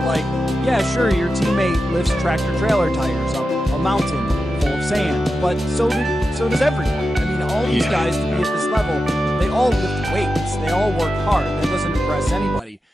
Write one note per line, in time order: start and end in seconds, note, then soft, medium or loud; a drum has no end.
0.00 1.08 C2 medium
0.00 1.11 C3 medium
0.00 0.13 E3 medium
0.00 0.17 G3 soft
0.00 0.77 C4 medium
0.00 2.05 C4 medium
0.00 0.17 C4 soft
0.00 2.05 E4 medium
0.00 0.17 E4 soft
0.00 2.05 G4 medium
0.00 0.16 C5 medium
0.00 0.79 G5 medium
0.15 0.32 C3 medium
0.15 0.32 E3 medium
0.15 0.33 G3 medium
0.15 0.33 C4 medium
0.15 0.33 E4 medium
0.15 0.31 C5 medium
0.15 snare loud
0.15 closed hi-hat medium
0.33 0.47 G3 soft
0.33 0.48 C4 soft
0.33 0.49 E4 soft
0.33 0.48 C5 soft
0.48 0.96 G3 medium
0.48 0.96 C4 medium
0.48 0.97 E4 medium
0.48 0.96 C5 medium
0.48 closed hi-hat medium
0.78 2.38 C4 medium
0.78 1.45 E5 medium
0.78 closed hi-hat medium
0.98 1.12 G3 soft
0.98 1.13 C4 soft
0.98 1.13 E4 soft
0.98 1.12 C5 soft
1.11 1.71 C2 medium
1.11 1.28 G3 soft
1.11 1.29 C4 soft
1.11 kick medium
1.11 closed hi-hat medium
1.16 1.29 E4 medium
1.16 1.28 C5 medium
1.29 1.45 G3 soft
1.29 1.45 C4 soft
1.29 1.45 E4 soft
1.29 1.44 C5 soft
1.42 1.76 C3 medium
1.42 1.76 E3 medium
1.42 1.75 G3 medium
1.42 1.94 D5 medium
1.42 snare medium
1.42 closed hi-hat medium
1.46 1.75 C4 medium
1.46 1.77 E4 medium
1.46 1.77 C5 medium
1.59 snare soft
1.74 2.04 C2 medium
1.74 1.91 G3 soft
1.74 1.92 C4 medium
1.74 1.93 E4 medium
1.74 kick medium
1.74 closed hi-hat medium
1.79 1.91 C5 medium
1.93 2.07 G3 soft
1.93 2.08 C4 soft
1.93 2.08 E4 soft
1.93 2.08 C5 soft
1.93 2.10 C5 medium
2.06 3.31 C2 medium
2.06 2.39 C3 medium
2.06 2.40 E3 medium
2.06 2.37 G3 medium
2.06 4.60 C4 medium
2.06 2.38 C4 medium
2.06 4.60 E4 medium
2.06 2.40 E4 medium
2.06 4.60 G4 medium
2.06 kick loud
2.06 closed hi-hat medium
2.10 2.72 C5 medium
2.10 2.40 C5 medium
2.38 2.69 E3 medium
2.38 2.55 G3 medium
2.38 2.55 C4 medium
2.38 2.54 E4 medium
2.38 closed hi-hat medium
2.42 2.53 C5 medium
2.54 2.70 G3 soft
2.54 2.70 C4 soft
2.54 2.70 E4 soft
2.54 2.70 C5 medium
2.69 2.86 C3 medium
2.69 2.86 E3 medium
2.69 2.87 G3 medium
2.69 2.87 C4 medium
2.69 2.86 E4 medium
2.69 2.84 C5 medium
2.69 snare loud
2.69 closed hi-hat medium
2.73 4.03 C5 medium
2.86 2.99 G3 soft
2.86 3.00 C4 soft
2.86 3.02 E4 soft
2.86 3.02 C5 soft
3.00 3.49 G3 medium
3.00 3.50 C4 medium
3.00 3.49 E4 medium
3.00 3.48 C5 medium
3.00 closed hi-hat medium
3.34 4.62 C4 medium
3.34 closed hi-hat medium
3.49 3.64 G3 soft
3.49 3.65 C4 soft
3.49 3.66 E4 medium
3.49 3.66 C5 soft
3.65 4.27 C2 medium
3.65 3.82 G3 medium
3.65 3.83 C4 medium
3.65 3.83 E4 medium
3.65 3.82 C5 medium
3.65 kick medium
3.65 closed hi-hat medium
3.83 3.96 G3 soft
3.83 3.97 C4 soft
3.83 3.97 E4 soft
3.83 3.97 C5 soft
3.96 4.29 C3 medium
3.96 4.30 E3 medium
3.96 4.27 G3 medium
3.96 4.28 C4 medium
3.96 4.30 E4 medium
3.96 4.30 C5 medium
3.96 snare loud
3.96 closed hi-hat medium
4.02 4.66 D5 medium
4.28 4.60 C#2 medium
4.28 4.61 G3 medium
4.28 4.61 C4 medium
4.28 4.61 E4 medium
4.28 kick medium
4.28 closed hi-hat medium
4.32 4.63 C5 medium
4.60 4.91 D2 medium
4.60 4.93 D3 medium
4.60 7.14 F#3 medium
4.60 4.92 A3 medium
4.60 7.14 D4 medium
4.60 4.93 D4 medium
4.60 4.94 F#4 medium
4.60 7.14 A4 medium
4.60 4.94 D5 medium
4.60 kick loud
4.60 closed hi-hat medium
4.66 4.97 F#5 medium
4.93 6.18 D2 medium
4.93 5.10 A3 medium
4.93 5.10 D4 medium
4.93 5.09 F#4 medium
4.93 5.07 D5 medium
4.93 closed hi-hat medium
4.98 5.56 F#5 medium
5.08 5.25 D4 soft
5.08 5.26 F#4 medium
5.08 5.25 D5 medium
5.25 5.42 D3 medium
5.25 5.42 A3 medium
5.25 5.42 D4 medium
5.25 5.40 F#4 medium
5.25 5.39 D5 medium
5.25 snare loud
5.25 closed hi-hat medium
5.40 5.57 D4 soft
5.40 5.57 F#4 soft
5.40 5.57 D5 soft
5.56 6.05 A3 medium
5.56 6.06 D4 medium
5.56 6.06 F#4 medium
5.56 closed hi-hat medium
5.60 6.04 D5 medium
5.89 7.49 D4 medium
5.89 6.41 A5 loud
5.89 closed hi-hat medium
6.05 6.20 D4 soft
6.05 6.21 F#4 soft
6.05 6.21 D5 soft
6.20 6.82 D2 medium
6.20 6.37 A3 soft
6.20 6.37 D4 medium
6.20 6.35 F#4 soft
6.20 6.34 D5 medium
6.20 kick medium
6.20 closed hi-hat medium
6.35 6.51 D4 soft
6.35 6.53 F#4 soft
6.35 6.52 D5 soft
6.41 6.52 G5 loud
6.51 6.84 D3 medium
6.51 6.81 A3 medium
6.51 6.82 D4 medium
6.51 6.85 D5 medium
6.51 6.99 G5 medium
6.51 closed hi-hat medium
6.55 snare loud
6.82 7.00 A3 medium
6.82 7.00 D4 soft
6.82 7.00 F#4 medium
6.82 6.98 D5 medium
6.82 kick medium
6.82 snare soft
6.82 closed hi-hat medium
6.86 7.15 D2 medium
6.99 7.17 F#4 soft
6.99 7.16 D5 soft
6.99 7.15 F#5 medium
7.03 7.16 D4 soft
7.15 8.41 D2 medium
7.15 7.49 D3 medium
7.15 7.48 A3 medium
7.15 7.49 D4 medium
7.15 7.49 F#4 medium
7.15 7.50 D5 medium
7.15 7.82 F#5 medium
7.15 kick loud
7.15 closed hi-hat medium
7.19 9.71 D4 medium
7.19 9.71 F#4 medium
7.19 9.71 A4 medium
7.49 7.65 A3 medium
7.49 7.66 D4 medium
7.49 7.65 F#4 medium
7.49 7.63 D5 medium
7.49 closed hi-hat medium
7.64 7.82 D4 soft
7.64 7.82 F#4 soft
7.64 7.81 D5 medium
7.80 7.97 D3 medium
7.80 7.97 A3 medium
7.80 7.97 D4 medium
7.80 7.95 F#4 medium
7.80 7.94 D5 medium
7.80 8.41 E5 medium
7.80 snare loud
7.80 closed hi-hat medium
7.95 8.11 D4 soft
7.95 8.12 F#4 soft
7.95 8.12 D5 soft
8.11 8.60 A3 medium
8.11 8.60 D4 medium
8.11 8.60 F#4 medium
8.11 8.58 D5 medium
8.11 closed hi-hat medium
8.43 9.73 D4 medium
8.43 8.77 D5 medium
8.43 closed hi-hat medium
8.59 8.75 D4 soft
8.59 8.76 F#4 soft
8.59 8.76 D5 soft
8.75 9.36 D2 medium
8.75 8.92 A3 soft
8.75 8.92 D4 soft
8.75 8.91 F#4 soft
8.75 8.90 D5 medium
8.75 9.36 F#5 medium
8.75 kick medium
8.75 closed hi-hat medium
8.91 9.07 D4 soft
8.91 9.08 F#4 soft
8.91 9.08 D5 soft
9.06 9.40 D3 medium
9.06 9.39 A3 medium
9.06 9.40 D4 medium
9.06 9.41 F#4 medium
9.06 9.67 D5 medium
9.06 9.41 D5 medium
9.06 snare medium
9.06 closed hi-hat medium
9.26 snare soft
9.40 9.70 D2 medium
9.40 9.71 A3 soft
9.40 9.71 D4 medium
9.40 9.73 F#4 medium
9.40 9.73 D5 medium
9.40 kick medium
9.40 closed hi-hat medium
9.72 10.02 G1 medium
9.72 11.32 G2 medium
9.72 10.02 G3 medium
9.72 10.04 D4 medium
9.72 10.04 G4 medium
9.72 10.05 B4 medium
9.72 10.03 F#5 medium
9.72 kick loud
9.72 crash medium
10.03 11.29 G1 medium
10.03 11.64 D3 medium
10.03 10.20 G3 soft
10.03 10.21 D4 soft
10.03 10.21 G4 medium
10.03 10.19 B4 medium
10.03 10.67 G5 medium
10.03 closed hi-hat medium
10.20 10.35 D4 soft
10.20 10.37 G4 medium
10.20 10.36 B4 soft
10.35 10.52 G3 medium
10.35 10.52 D4 medium
10.35 10.53 G4 medium
10.35 10.51 B4 medium
10.35 snare loud
10.35 closed hi-hat medium
10.52 10.68 D4 soft
10.52 10.68 G4 soft
10.52 10.68 B4 soft
10.67 11.15 G3 medium
10.67 11.30 B3 medium
10.67 11.16 D4 medium
10.67 11.16 G4 medium
10.67 11.15 B4 medium
10.67 11.00 F#5 loud
10.67 closed hi-hat medium
10.99 12.58 D4 medium
10.99 11.32 E5 medium
10.99 closed hi-hat medium
11.16 11.31 D4 soft
11.16 11.32 G4 soft
11.16 11.32 B4 soft
11.31 11.91 G1 medium
11.31 11.47 G3 soft
11.31 11.93 B3 soft
11.31 11.48 D4 medium
11.31 11.46 G4 medium
11.31 11.44 B4 medium
11.31 11.65 E5 medium
11.31 kick medium
11.31 closed hi-hat medium
11.46 11.61 D4 soft
11.46 11.62 G4 soft
11.46 11.62 B4 soft
11.61 11.93 G3 medium
11.61 11.94 D4 medium
11.61 11.95 G4 medium
11.61 11.95 B4 medium
11.61 11.97 D5 medium
11.61 snare loud
11.61 closed hi-hat medium
11.94 12.25 G1 medium
11.94 12.11 G3 medium
11.94 12.60 B3 medium
11.94 12.11 D4 medium
11.94 12.10 G4 medium
11.94 12.09 B4 medium
11.94 12.25 C5 medium
11.94 kick medium
11.94 closed hi-hat medium
12.10 12.26 D4 soft
12.10 12.26 G4 soft
12.10 12.26 B4 soft
12.26 12.60 G1 medium
12.26 12.60 G2 medium
12.26 12.56 G3 medium
12.26 12.57 D4 medium
12.26 12.59 G4 medium
12.26 12.60 B4 medium
12.26 kick loud
12.26 closed hi-hat medium